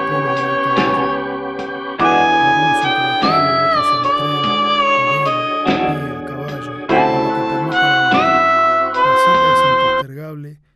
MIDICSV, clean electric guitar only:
0, 0, Header, 1, 2, 480
1, 0, Start_track
1, 0, Tempo, 816327
1, 1170, Time_signature, 12, 3, 24, 8
1, 5895, End_track
2, 0, Start_track
2, 0, Title_t, "Clean electric guitar"
2, 0, Program_c, 0, 27
2, 445, Note_on_c, 0, 61, 69
2, 449, Note_on_c, 0, 59, 58
2, 451, Note_on_c, 0, 55, 59
2, 457, Note_on_c, 0, 45, 48
2, 592, Note_off_c, 0, 61, 0
2, 594, Note_off_c, 0, 59, 0
2, 595, Note_off_c, 0, 55, 0
2, 598, Note_off_c, 0, 45, 0
2, 1166, Note_on_c, 0, 52, 56
2, 1168, Note_on_c, 0, 56, 62
2, 1172, Note_on_c, 0, 62, 64
2, 1176, Note_on_c, 0, 66, 66
2, 1312, Note_off_c, 0, 52, 0
2, 1313, Note_off_c, 0, 56, 0
2, 1315, Note_off_c, 0, 62, 0
2, 1317, Note_off_c, 0, 66, 0
2, 1885, Note_on_c, 0, 62, 48
2, 1886, Note_on_c, 0, 66, 56
2, 1890, Note_on_c, 0, 56, 46
2, 1893, Note_on_c, 0, 52, 42
2, 2032, Note_off_c, 0, 62, 0
2, 2032, Note_off_c, 0, 66, 0
2, 2034, Note_off_c, 0, 56, 0
2, 2035, Note_off_c, 0, 52, 0
2, 3325, Note_on_c, 0, 66, 59
2, 3330, Note_on_c, 0, 62, 58
2, 3331, Note_on_c, 0, 56, 53
2, 3337, Note_on_c, 0, 52, 51
2, 3472, Note_off_c, 0, 66, 0
2, 3474, Note_off_c, 0, 62, 0
2, 3475, Note_off_c, 0, 56, 0
2, 3478, Note_off_c, 0, 52, 0
2, 4047, Note_on_c, 0, 50, 67
2, 4053, Note_on_c, 0, 64, 68
2, 4054, Note_on_c, 0, 60, 70
2, 4058, Note_on_c, 0, 66, 68
2, 4193, Note_off_c, 0, 50, 0
2, 4196, Note_off_c, 0, 60, 0
2, 4196, Note_off_c, 0, 64, 0
2, 4198, Note_off_c, 0, 66, 0
2, 4769, Note_on_c, 0, 66, 63
2, 4771, Note_on_c, 0, 64, 53
2, 4776, Note_on_c, 0, 50, 44
2, 4777, Note_on_c, 0, 60, 46
2, 4915, Note_off_c, 0, 64, 0
2, 4915, Note_off_c, 0, 66, 0
2, 4918, Note_off_c, 0, 50, 0
2, 4918, Note_off_c, 0, 60, 0
2, 5895, End_track
0, 0, End_of_file